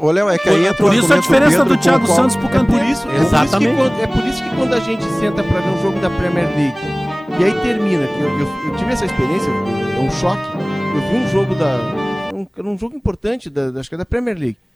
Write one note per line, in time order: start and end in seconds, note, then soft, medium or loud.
0.37 0.79 D5 medium
0.80 1.01 G1 medium
0.80 1.01 G2 medium
0.80 1.00 D3 medium
0.80 1.00 G3 medium
0.80 1.01 A#3 soft
0.80 1.25 C4 soft
0.80 1.00 G4 medium
0.80 1.31 C5 medium
1.26 1.95 D2 medium
1.26 1.94 D3 medium
1.26 1.94 G3 soft
1.26 1.95 A#3 medium
1.26 1.61 A#3 soft
1.26 1.96 G4 medium
1.31 1.66 A#4 medium
1.65 2.19 C4 medium
1.65 2.20 C5 medium
1.97 2.65 G1 medium
1.97 2.51 G1 medium
1.97 2.65 G2 medium
1.97 2.64 D3 medium
1.97 2.65 G3 soft
1.97 2.66 A#3 soft
1.97 2.66 G4 medium
2.24 2.66 A#3 medium
2.24 2.67 A#4 medium
2.51 2.56 C2 soft
2.51 2.57 C2 soft
2.57 2.62 C#2 soft
2.57 2.63 C#2 soft
2.62 2.68 D2 medium
2.62 2.69 D2 medium
2.68 2.88 D#2 medium
2.68 2.88 D#3 medium
2.68 2.88 G3 medium
2.68 2.88 A#3 medium
2.68 3.01 A#3 medium
2.68 2.88 G4 medium
2.73 3.03 A#4 medium
3.04 3.36 D#4 medium
3.04 3.41 D#5 medium
3.14 3.81 A#1 medium
3.14 3.81 A#2 medium
3.14 3.80 D#3 medium
3.14 3.81 G3 medium
3.14 3.81 A#3 medium
3.18 3.82 G4 medium
3.39 3.49 C4 medium
3.43 3.52 C5 medium
3.61 4.04 D4 medium
3.66 4.06 D5 medium
3.82 4.49 D#2 medium
3.82 4.50 D#2 medium
3.82 4.49 D#3 medium
3.82 4.49 G3 medium
3.82 4.49 A#3 medium
3.82 4.50 A#4 medium
4.08 4.50 F#4 medium
4.08 4.51 F#5 medium
4.51 4.71 C#2 medium
4.51 4.72 C#2 medium
4.51 4.72 C#3 medium
4.51 4.71 G3 medium
4.51 4.71 A3 medium
4.51 4.72 E4 medium
4.51 4.95 E4 medium
4.56 4.97 E5 medium
4.96 5.63 C#2 medium
4.96 5.64 C#2 medium
4.96 5.63 E3 medium
4.96 5.63 G3 medium
4.96 5.63 A3 medium
4.96 5.64 E4 medium
5.01 5.31 C#4 medium
5.01 5.32 C#5 medium
5.35 5.87 D4 medium
5.35 5.94 D5 medium
5.64 6.29 C#2 medium
5.64 6.18 C#2 medium
5.64 6.32 C#3 medium
5.64 6.32 G3 medium
5.64 6.33 A3 medium
5.68 6.33 E4 medium
5.92 6.34 C#4 medium
5.92 6.36 C#5 medium
6.18 6.24 B1 soft
6.23 6.30 C2 soft
6.30 6.36 C#2 soft
6.30 6.35 C#2 medium
6.35 6.55 D2 medium
6.35 6.56 D2 medium
6.35 6.56 D3 medium
6.35 6.55 G3 medium
6.35 6.56 A#3 medium
6.35 6.70 D4 medium
6.35 6.56 G4 medium
6.40 6.71 D5 medium
6.73 7.04 G4 medium
6.73 7.05 G5 medium
6.82 7.01 D2 medium
6.82 7.02 D2 medium
6.82 7.02 D3 medium
6.82 7.02 G3 medium
6.82 7.02 A#3 medium
6.82 7.02 G4 medium
7.07 7.17 D#4 medium
7.07 7.19 D#5 medium
7.27 7.48 D2 medium
7.27 7.48 D3 medium
7.27 7.48 F#3 soft
7.27 7.48 A3 soft
7.27 7.48 D4 soft
7.27 7.36 F#4 medium
7.27 7.48 A4 medium
7.33 7.43 D#4 medium
7.33 7.37 F#5 medium
7.37 7.43 D#5 medium
7.45 7.74 F#4 medium
7.45 7.75 F#5 medium
7.49 8.19 A1 medium
7.49 8.04 A1 medium
7.49 8.18 A2 medium
7.49 8.17 F#3 soft
7.49 8.18 A3 soft
7.49 8.19 D4 soft
7.54 8.19 A4 medium
7.78 8.21 D4 medium
7.78 8.25 D5 medium
8.04 8.10 E1 soft
8.04 8.10 E2 soft
8.09 8.16 F1 soft
8.09 8.16 F2 soft
8.15 8.22 F#1 soft
8.15 8.21 F#2 soft
8.20 8.41 G1 medium
8.20 8.42 G1 medium
8.20 8.41 G2 medium
8.20 8.41 G3 medium
8.20 8.41 A#3 medium
8.20 8.67 C4 medium
8.20 8.41 D4 medium
8.20 8.41 A4 medium
8.25 8.67 C5 medium
8.66 9.35 D2 medium
8.66 9.35 D3 medium
8.66 9.34 G3 medium
8.66 9.35 A#3 soft
8.66 9.35 D4 medium
8.66 9.36 A#4 medium
8.72 9.03 A#3 medium
8.72 9.03 A#4 medium
9.05 9.59 C4 medium
9.05 9.60 C5 medium
9.36 10.05 G1 medium
9.36 10.05 G2 medium
9.36 10.03 G3 medium
9.36 10.04 A#3 soft
9.36 10.05 D4 soft
9.40 10.06 A4 medium
9.64 10.06 G4 medium
9.64 10.07 G5 medium
10.07 10.27 C2 medium
10.07 10.28 C2 medium
10.07 10.28 C3 medium
10.07 10.27 D#3 medium
10.07 10.28 G3 medium
10.07 10.28 C4 medium
10.07 10.53 D#4 medium
10.07 10.28 G4 medium
10.11 10.53 D#5 medium
10.52 11.20 G1 medium
10.52 11.20 G2 medium
10.52 11.19 D#3 medium
10.52 11.19 G3 medium
10.52 11.20 C4 medium
10.56 10.89 C4 medium
10.56 11.21 G4 medium
10.56 10.92 C5 medium
10.93 11.45 D4 medium
10.93 11.45 D5 medium
11.22 11.79 C2 medium
11.22 11.76 C2 medium
11.22 11.89 C3 medium
11.22 11.88 D#3 medium
11.22 11.89 G3 medium
11.22 11.89 C4 medium
11.22 11.90 G4 medium
11.49 11.90 D#4 medium
11.49 11.91 D#5 medium
11.76 11.81 B1 soft
11.81 11.87 C2 soft
11.81 11.86 C2 soft
11.86 11.92 C#2 medium
11.86 11.93 C#2 medium
11.92 12.12 D2 medium
11.92 12.12 D3 medium
11.92 12.12 G3 medium
11.92 12.12 A3 medium
11.92 12.31 D4 medium
11.92 12.12 G4 medium
11.97 12.31 D5 medium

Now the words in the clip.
Mas, Léo, é que aí entra por isso a diferença do Thiago qual... Santos pro Kanté. É por isso, Exatamente. É por, isso que, é por isso que quando a gente senta para ver um jogo da Premier League e aí termina, que eu, eu, eu, tive essa experiência, é um choque. Eu vi um jogo da. Um, um jogo importante da, acho que é da Premier League.